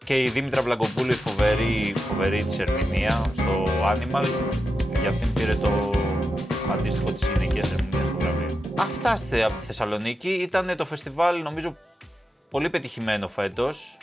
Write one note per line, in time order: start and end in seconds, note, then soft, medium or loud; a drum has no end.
0.26 snare medium
0.54 snare medium
0.82 snare medium
0.97 snare medium
1.11 snare loud
1.26 snare medium
1.38 1.78 A#1 loud
1.38 1.89 C#3 medium
1.38 1.90 F3 medium
1.38 1.90 G#3 medium
1.38 1.90 C4 medium
1.38 1.65 C#4 medium
1.38 1.66 G#4 medium
1.38 1.66 C5 medium
1.38 kick loud
1.38 crash medium
1.38 muted conga soft
1.55 closed hi-hat soft
1.67 closed hi-hat medium
1.67 muted conga soft
1.67 high conga medium
1.82 muted clean electric guitar stroke soft
1.82 snare soft
1.82 closed hi-hat soft
1.95 2.22 C#4 loud
1.95 2.22 G#4 loud
1.95 2.23 C5 medium
1.95 snare loud
1.95 muted conga soft
1.95 high conga medium
2.10 2.60 C#3 medium
2.10 2.61 F3 medium
2.10 2.61 G#3 medium
2.10 2.61 C4 loud
2.10 muted fingered electric bass stroke soft
2.10 closed hi-hat soft
2.10 high conga medium
2.10 low conga medium
2.24 2.49 F2 medium
2.24 muted clean electric guitar stroke soft
2.24 closed hi-hat medium
2.39 muted clean electric guitar stroke soft
2.39 snare soft
2.39 closed hi-hat soft
2.53 muted clean electric guitar stroke soft
2.53 closed hi-hat medium
2.53 muted conga soft
2.67 2.80 C#4 medium
2.67 2.81 G#4 medium
2.67 2.82 C#5 medium
2.67 muted fingered electric bass stroke soft
2.67 kick medium
2.67 closed hi-hat soft
2.81 3.06 F2 medium
2.81 3.22 C#3 medium
2.81 3.22 F3 medium
2.81 3.22 G#3 medium
2.81 3.22 C4 medium
2.81 muted clean electric guitar stroke soft
2.81 kick medium
2.81 open hi-hat medium
2.81 muted conga soft
2.96 muted clean electric guitar stroke soft
2.96 kick medium
2.96 closed hi-hat soft
2.96 high conga medium
3.09 3.23 C#2 medium
3.09 muted clean electric guitar stroke soft
3.09 snare loud
3.09 muted conga soft
3.25 muted clean electric guitar stroke soft
3.25 kick medium
3.25 high conga medium
3.38 3.51 C#2 medium
3.38 3.66 C#3 medium
3.38 3.66 F3 medium
3.38 3.67 G#3 medium
3.38 3.67 C4 loud
3.38 3.56 C#4 medium
3.38 3.53 G#4 medium
3.38 3.53 C5 medium
3.38 closed hi-hat medium
3.38 muted conga soft
3.38 low conga medium
3.54 muted clean electric guitar stroke soft
3.54 closed hi-hat soft
3.66 4.05 D#2 loud
3.66 3.93 C#4 medium
3.66 3.93 G4 medium
3.66 3.93 C5 medium
3.66 closed hi-hat medium
3.66 muted conga soft
3.95 closed hi-hat medium
3.95 muted conga soft
3.95 high conga medium
4.10 4.49 C#3 medium
4.10 4.50 F3 medium
4.10 4.50 G3 medium
4.10 4.50 C4 loud
4.10 muted clean electric guitar stroke medium
4.10 closed hi-hat soft
4.22 4.49 C#4 medium
4.22 4.49 G4 medium
4.22 4.50 C5 loud
4.22 snare loud
4.22 muted conga soft
4.22 high conga medium
4.39 muted fingered electric bass stroke soft
4.39 closed hi-hat soft
4.39 high conga medium
4.39 low conga medium
4.51 4.77 A#1 medium
4.51 muted clean electric guitar stroke soft
4.51 snare soft
4.51 closed hi-hat medium
4.66 5.16 C#3 medium
4.66 5.17 F3 medium
4.66 5.17 G3 medium
4.66 5.17 C4 loud
4.66 muted clean electric guitar stroke soft
4.66 closed hi-hat medium
4.79 muted clean electric guitar stroke soft
4.79 kick medium
4.79 closed hi-hat medium
4.79 muted conga soft
4.95 5.07 C#4 medium
4.95 5.07 G4 medium
4.95 5.08 C#5 medium
4.95 muted fingered electric bass stroke soft
4.95 kick medium
4.95 closed hi-hat soft
5.08 5.34 A#1 medium
5.08 muted clean electric guitar stroke soft
5.08 open hi-hat medium
5.23 muted clean electric guitar stroke soft
5.23 kick medium
5.23 snare soft
5.23 closed hi-hat soft
5.23 high conga medium
5.36 5.51 D#2 medium
5.36 5.78 C#3 medium
5.36 5.78 F3 medium
5.36 5.78 G3 medium
5.36 5.78 C4 loud
5.36 muted clean electric guitar stroke soft
5.36 snare loud
5.36 muted conga soft
5.51 muted clean electric guitar stroke soft
5.51 kick medium
5.51 snare soft
5.51 high conga medium
5.64 5.79 C#2 medium
5.64 5.82 C#4 medium
5.64 5.79 G4 medium
5.64 5.78 C5 medium
5.64 kick medium
5.64 closed hi-hat medium
5.64 muted conga soft
5.64 low conga medium
5.79 muted clean electric guitar stroke medium
5.79 snare soft
5.79 closed hi-hat soft
5.93 6.33 D#2 loud
5.93 6.44 C#3 medium
5.93 6.45 F3 medium
5.93 6.45 G3 medium
5.93 6.45 C4 loud
5.93 6.20 C#4 medium
5.93 6.20 G4 medium
5.93 6.20 C5 medium
5.93 kick loud
5.93 closed hi-hat medium
5.93 muted conga soft
6.09 closed hi-hat soft
6.22 closed hi-hat medium
6.22 muted conga soft
6.22 high conga medium
6.37 muted clean electric guitar stroke soft
6.37 snare soft
6.37 closed hi-hat soft
6.50 6.77 C#4 loud
6.50 6.77 G4 medium
6.50 6.77 C5 loud
6.50 snare loud
6.50 muted conga soft
6.50 high conga medium
6.65 7.15 C#3 loud
6.65 7.15 F3 medium
6.65 7.16 G3 medium
6.65 7.16 C4 loud
6.65 muted fingered electric bass stroke soft
6.65 high conga medium
6.65 low conga medium
6.78 7.05 A#1 medium
6.78 muted clean electric guitar stroke soft
6.78 closed hi-hat medium
6.78 muted conga soft
6.94 muted clean electric guitar stroke soft
6.94 snare soft
6.94 closed hi-hat soft
7.07 muted clean electric guitar stroke soft
7.07 closed hi-hat medium
7.07 muted conga soft
7.22 7.35 C#4 medium
7.22 7.35 G4 medium
7.22 7.37 C#5 medium
7.22 muted fingered electric bass stroke soft
7.22 kick loud
7.35 7.49 A#1 medium
7.35 7.76 C#3 medium
7.35 7.76 F3 medium
7.35 7.77 G3 medium
7.35 7.77 C4 loud
7.35 muted clean electric guitar stroke soft
7.35 kick loud
7.35 open hi-hat medium
7.50 muted clean electric guitar stroke soft
7.50 kick medium
7.50 closed hi-hat soft
7.50 high conga medium
7.64 7.78 F1 loud
7.64 muted clean electric guitar stroke soft
7.64 snare loud
7.64 muted conga soft
7.79 muted clean electric guitar stroke soft
7.79 kick loud
7.79 high conga medium
7.92 8.06 C#2 medium
7.92 8.43 C#3 loud
7.92 8.43 F3 medium
7.92 8.43 G3 medium
7.92 8.44 C4 loud
7.92 8.10 C#4 medium
7.92 8.08 G4 medium
7.92 8.07 C5 medium
7.92 closed hi-hat medium
7.92 muted conga soft
7.92 low conga medium
8.08 muted clean electric guitar stroke soft
8.08 closed hi-hat soft
8.20 8.60 D#2 loud
8.20 8.47 C#4 medium
8.20 8.47 G4 medium
8.20 8.48 C5 medium
8.20 closed hi-hat medium
8.20 muted conga soft
8.20 low conga medium
8.36 closed hi-hat soft
8.49 closed hi-hat medium
8.49 muted conga soft
8.49 high conga medium
8.64 9.04 C#3 medium
8.64 9.04 F3 medium
8.64 9.04 G3 medium
8.64 8.71 A#3 medium
8.64 muted clean electric guitar stroke soft
8.64 closed hi-hat medium
8.72 9.07 C4 medium
8.77 9.04 C#4 medium
8.77 9.04 G4 medium
8.77 9.04 C5 medium
8.77 snare loud
8.77 high conga medium
8.92 muted fingered electric bass stroke soft
8.92 closed hi-hat soft
8.92 high conga medium
8.92 low conga medium
9.06 9.32 A#1 loud
9.06 muted clean electric guitar stroke soft
9.06 snare soft
9.06 closed hi-hat loud
9.21 9.71 C#3 medium
9.21 9.71 F3 medium
9.21 9.71 G3 medium
9.21 9.71 C4 medium
9.21 muted clean electric guitar stroke medium
9.21 closed hi-hat medium
9.34 muted clean electric guitar stroke soft
9.34 kick medium
9.34 closed hi-hat medium
9.34 muted conga soft
9.48 9.58 G3 medium
9.48 9.61 C#4 medium
9.48 9.58 F4 medium
9.48 9.61 G4 medium
9.48 9.58 A#4 medium
9.48 9.62 C#5 medium
9.48 muted fingered electric bass stroke soft
9.48 kick medium
9.48 closed hi-hat soft
9.62 9.88 A#1 medium
9.62 muted clean electric guitar stroke medium
9.62 open hi-hat medium
9.62 muted conga soft
9.77 9.86 G3 loud
9.77 9.86 F4 loud
9.77 9.86 A#4 loud
9.77 muted clean electric guitar stroke soft
9.77 kick medium
9.77 snare soft
9.77 closed hi-hat soft
9.77 high conga medium
9.90 10.05 D#2 loud
9.90 10.32 C#3 medium
9.90 10.32 F3 medium
9.90 10.00 G3 medium
9.90 10.32 G3 medium
9.90 10.32 C4 loud
9.90 10.00 F4 medium
9.90 10.00 A#4 loud
9.90 muted clean electric guitar stroke soft
9.90 snare medium
9.90 muted conga soft
10.06 muted clean electric guitar stroke soft
10.06 high conga medium
10.19 10.33 C#2 medium
10.19 10.37 G3 medium
10.19 10.37 C#4 medium
10.19 10.37 F4 medium
10.19 10.34 G4 medium
10.19 10.37 C5 loud
10.19 10.34 C5 medium
10.19 mid tom medium
10.19 muted conga soft
10.19 low conga medium
10.34 muted clean electric guitar stroke medium
10.34 floor tom medium